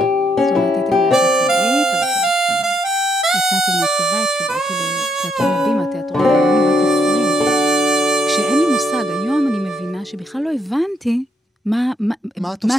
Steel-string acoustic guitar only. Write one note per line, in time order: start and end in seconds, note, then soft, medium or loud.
0.00 0.52 A2 medium
0.00 1.12 E3 medium
0.00 0.36 C#4 medium
0.00 0.90 G4 medium
0.37 1.10 C#4 medium
0.55 1.08 A2 medium
0.55 1.09 E4 medium
0.92 1.09 G4 medium
1.11 1.59 D3 medium
1.11 2.10 C4 medium
5.40 6.09 D#3 medium
5.40 6.11 C#4 medium
6.14 10.72 D3 medium
6.19 10.75 F#3 medium
6.24 7.40 C4 medium
6.29 10.80 D4 medium
6.34 7.46 F#4 medium
7.40 10.72 A4 medium
7.47 10.75 F#5 medium